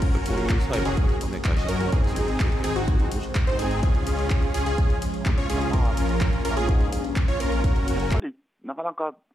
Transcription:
Already playing: A#3 C#4
0.02 F#3 C#4 F#4 A#4, kick, closed hi-hat, crash, ride
0.14 closed hi-hat
0.26 open hi-hat, ride
0.38 closed hi-hat
0.49 kick, clap, closed hi-hat, ride
0.61 closed hi-hat
0.73 F#1 C#4 F#4 A#4, open hi-hat, ride
0.85 F#1 C#4 F#4 G#4, closed hi-hat
0.97 kick, closed hi-hat, ride
1.09 closed hi-hat
1.21 open hi-hat, ride
1.33 closed hi-hat
1.45 kick, clap, closed hi-hat, ride
1.57 F#1 C#4 F#4 D#5, closed hi-hat
1.69 F#2 C#4 F#4 A#4, open hi-hat, ride
1.81 closed hi-hat
1.92 G#1 D#3 G#3 C4 D#4 G#4, kick, closed hi-hat, ride
2.04 closed hi-hat
2.16 open hi-hat, ride
2.28 closed hi-hat
2.40 kick, clap, closed hi-hat, ride
2.52 closed hi-hat
2.64 G#1 C4 D#4 G#4, open hi-hat, ride
2.76 G#1 C4 D#4 F#4, closed hi-hat
2.88 kick, closed hi-hat, ride
3.00 closed hi-hat
3.12 open hi-hat, ride
3.23 closed hi-hat
3.35 kick, clap, closed hi-hat, ride
3.47 G#1 C4 D#4 C5, closed hi-hat
3.59 G#1 C4 D#4 G#4, open hi-hat, ride
3.71 closed hi-hat
3.83 C#2 F3 G#3 C#4 F4 G#4, kick, closed hi-hat, ride
3.95 closed hi-hat
4.07 open hi-hat, ride
4.19 closed hi-hat
4.30 kick, clap, closed hi-hat, ride
4.42 closed hi-hat
4.54 C#2 C#4 F4 G#4, open hi-hat, ride
4.66 C#2 C#4 F4 G#4, closed hi-hat
4.78 kick, closed hi-hat, ride
4.90 closed hi-hat
5.02 open hi-hat, ride
5.14 closed hi-hat
5.26 kick, clap, closed hi-hat, ride
5.38 C#2 C#4 F4 C#5, closed hi-hat
5.50 C#2 C#4 F4 G#4, open hi-hat, ride
5.61 closed hi-hat
5.73 A#1 A#3 C#4 F4 A#4, kick, closed hi-hat, ride
5.85 closed hi-hat
5.97 open hi-hat, ride
6.09 closed hi-hat
6.21 kick, clap, closed hi-hat, ride
6.33 closed hi-hat
6.45 A#1 C#4 F4 A#4, open hi-hat, ride
6.57 A#1 C#4 F4 G#4, closed hi-hat
6.69 kick, closed hi-hat, ride
6.81 closed hi-hat
6.93 open hi-hat, ride
7.04 closed hi-hat
7.16 kick, clap, closed hi-hat, ride
7.28 A#1 C#4 F4 C#5, closed hi-hat
7.40 A#1 C#4 F4 A#4, open hi-hat, ride
7.52 closed hi-hat
7.64 F#3 C#4 F#4 A#4, kick, closed hi-hat, ride
7.76 closed hi-hat
7.88 open hi-hat, ride
8.00 closed hi-hat
8.11 kick, clap, closed hi-hat, ride

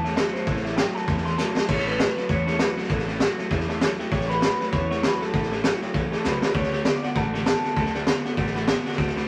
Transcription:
Already playing: E2
0.04 A2 E3 A3 C#4 E4 C#5 E5 A5, snare
0.16 A2 E3 F#3 A3 C#4 E4 C#5 E5 A5, snare, hi-hat pedal
0.33 A2 F#3 A3 C#4 E4 C5 E5 A5, muted upright bass stroke, snare
0.47 A1 A2 E3 A3 C#4 E4 C#5 E5 A5, kick, snare
0.56 snare
0.64 A2 E3 A3 C#4 E4 C#5 E5 A5, snare
0.76 A2 F#3 A3 C#4 E4 E5 G5 A5, snare, hi-hat pedal
0.95 A2 F#3 A3 C#4 E4 C#5 E5 A5, muted upright bass stroke, snare
1.07 E2 A2 E3 A3 C#4 E4 C#5 E5 B5, kick, snare
1.17 snare
1.25 A2 E3 A3 C#4 E4 C#5 E5 A5 C6, snare
1.38 A2 E3 F#3 A3 C#4 E4 C#5 E5 A5, snare, hi-hat pedal
1.56 A2 F#3 A3 C#4 E4 C#5 E5 A5, muted upright bass stroke, snare
1.68 A1 A2 E3 A3 C#4 E4 C#5 E5 A5, kick, snare, crash
1.78 snare
1.86 A2 E3 A3 C#4 E4 B4 C#5 E5 A5, snare
1.98 A2 E3 F#3 A3 C#4 E4 C#5 E5 A5, snare, hi-hat pedal
2.16 A2 F#3 A3 C#4 E4 C#5 E5 A5, muted upright bass stroke, snare
2.29 E2 A2 E3 A3 C#4 E4 C#5 E5 A5, kick, snare
2.46 A2 E3 A3 C#4 E4 C#5 E5 A5, snare
2.59 A2 E3 F#3 A3 C#4 E4 B4 C#5 E5 A5, snare, hi-hat pedal
2.77 A2 F#3 A3 C#4 E4 A4 E5 A5, muted upright bass stroke, snare
2.83 snare
2.89 A1 A2 E3 A3 C#4 E4 C#5 E5 A5, kick, snare
2.99 snare
3.07 A2 E3 A3 C#4 E4 C#5 E5 G5, snare
3.20 A2 E3 F#3 A3 C#4 E4 C#5 E5 F#5, snare, hi-hat pedal
3.38 A2 F#3 A3 C#4 E4 C#5 E5 A5, muted upright bass stroke, snare
3.51 E2 A2 E3 A3 C#4 E4 C#5 E5 A5, kick, snare
3.60 snare
3.68 A2 E3 A3 C#4 E4 C#5 E5 A5, snare
3.81 A2 E3 F#3 A3 C#4 E4 C#5 E5 A5, snare, hi-hat pedal
3.99 A2 F#3 A3 C#4 E4 C#5 E5 G5, muted upright bass stroke, snare
4.11 A1 A2 E3 A3 C#4 E4 C#5 E5 G5, kick, snare
4.20 snare
4.29 A2 E3 A3 C#4 E4 B4 C#5 E5 F#5, snare
4.42 A2 E3 F#3 A3 C#4 E4 C#5 E5 A5, snare, hi-hat pedal
4.60 A2 F#3 A3 C#4 E4 C#5 E5 A5, muted upright bass stroke, snare
4.72 E2 A2 E3 A3 C#4 E4 C#5 E5 A5, kick, snare
4.90 A2 E3 A3 C#4 E4 C#5 E5 F#5, snare
5.03 A2 E3 F#3 A3 C#4 E4 B4 C#5 E5 A5, snare, hi-hat pedal
5.21 A2 F#3 A3 C#4 E4 A4 E5 A5, muted upright bass stroke, snare
5.33 A1 A2 E3 A3 C#4 E4 C#5 E5 F#5, kick, snare
5.43 snare
5.51 A2 E3 A3 C#4 E4 C#5 E5 B5, snare
5.64 A2 E3 F#3 A3 C#4 E4 C#5 E5 A5, snare, hi-hat pedal
5.82 A2 F#3 A3 C#4 E4 C#5 E5 G5, muted upright bass stroke, snare
5.94 B1 A2 E3 A3 C#4 E4 C#5 E5 A5, kick, snare
6.11 A2 E3 A3 C#4 E4 A4 C#5 E5 A5, muted upright bass stroke, snare
6.24 C#2 A2 E3 F#3 A3 C#4 E4 B4 C#5 E5 A5, snare, hi-hat pedal
6.41 A2 F#3 A3 C#4 E4 C#5 E5 A5, muted upright bass stroke, snare
6.54 D2 D3 A3 D4 F#4 C#5 F#5 A5, kick, snare
6.63 snare
6.72 D3 A3 D4 F#4 F#5 A5, snare
6.85 D3 A3 B3 D4 F#4 D5 F#5 A5, snare, hi-hat pedal
7.03 D3 A3 B3 D4 F#4 D5 F#5 A5, muted upright bass stroke, snare
7.15 A1 D3 A3 D4 F#4 D5 F#5 A5, kick, snare
7.33 D3 A3 D4 F#4 D5 F#5 A5, snare
7.45 D3 A3 B3 D4 F#4 D5 F#5 A5, snare, hi-hat pedal
7.63 D3 A3 B3 D4 F#4 D5 F#5, muted upright bass stroke, snare
7.76 D2 D3 A3 D4 F#4 D5 F#5 B5, kick, snare
7.86 snare
7.94 D3 A3 D4 F#4 D5 F#5 A5, snare
8.07 D3 A3 B3 F#4 D5 F#5 A5, snare, hi-hat pedal
8.24 D3 A3 B3 D4 F#4 D5 F#5 A5, muted upright bass stroke, snare
8.37 A1 D3 A3 D4 F#4 D5 F#5 A5, kick, snare
8.46 snare
8.55 D3 A3 D4 F#4 D5 F#5 B5, snare
8.67 D3 A3 B3 F#4 D5 F#5 A5, snare, hi-hat pedal
8.85 D3 A3 B3 D4 F#4 D5 F#5 A5, muted upright bass stroke, snare
8.92 snare
8.98 D2 D3 A3 D4 F#4 D5 F#5 A5, kick, snare
9.07 snare
9.15 D3 A3 D4 F#4 D5 F#5 B5, snare

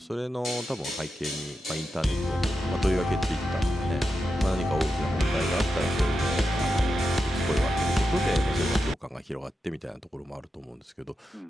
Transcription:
0.45 closed hi-hat
0.84 closed hi-hat
1.24 closed hi-hat
1.65 closed hi-hat
2.04 F1 F3, kick, closed hi-hat
2.23 F1 C4
2.43 F1 A3, kick, snare, closed hi-hat
2.63 F1 C4
2.83 F1 A3, kick, closed hi-hat
3.03 G1 G4
3.23 F1 C4, kick, snare, closed hi-hat
3.42 F1 G4
3.62 F1 F3, kick, closed hi-hat
3.82 F1 C4
4.02 F1 A3, kick, snare, closed hi-hat
4.22 F1 C4
4.41 F1 A3, kick, closed hi-hat
4.62 G1 G4
4.81 F1 C4, kick, snare, closed hi-hat
5.01 F1 F4
5.11 G4
5.19 F1 F3 A3 C4 F4 G4, kick, crash
5.39 F1 A3 C4 F4 G4, open hi-hat
5.59 F1 F3 A3 C4 F4 G4, kick, snare, closed hi-hat
5.79 F1 A3 C4 F4 G4, open hi-hat
5.98 F1 A3 C4 F4 G4, kick, closed hi-hat
6.10 G4
6.18 F1 C4 F4 G4, open hi-hat
6.38 A1 F3 A3 C4 F4 G4, kick, snare, closed hi-hat
6.58 G1 C4 F4 G4, open hi-hat
6.78 F1 F3 A3 C4 F4 G4, kick, closed hi-hat
6.98 F1 A3 C4 F4 G4, open hi-hat
7.17 F1 F3 A3 C4 F4 G4, kick, snare, closed hi-hat
7.37 F1 A3 C4 F4 G4, open hi-hat
7.57 F1 A3 C4 F4 G4, kick, closed hi-hat
7.76 F1 C4 F4 G4, open hi-hat
7.96 A1 F3 A3 C4 F4 G4, kick, snare, closed hi-hat
8.16 G1 C4 F4 G4, open hi-hat
8.35 F1 F3 G3 A#3 D4 G4, kick, closed hi-hat
8.54 F1 A#3 D4 G4, open hi-hat
8.74 F1 F3 G3 A#3 D4 G4, kick, snare, closed hi-hat

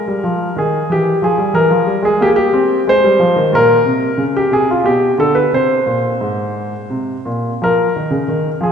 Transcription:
Already playing: A#4
0.08 G3
0.24 F3
0.56 D#3 G#4
0.90 E3 G4
1.22 F3 G#4
1.38 G3
1.54 E3 A#4
1.71 F3
1.87 G3
2.02 G#3 G#4
2.21 A#3 G4
2.27 G#4
2.36 G4
2.53 C4
2.87 G#3 C5
3.04 G3
3.20 F3
3.36 D#3
3.53 A#2 A#4
3.86 C3
4.18 C#3
4.37 G4
4.50 C3 G#4
4.71 F4
4.84 B2 G4
5.18 D3 A4
5.35 B4
5.52 C3 C5
5.86 A#2
6.21 G#2
6.90 C3
7.25 A#2
7.62 F3 A#4
7.96 D#3
8.11 C#3
8.28 D#3
8.61 F3 G#4

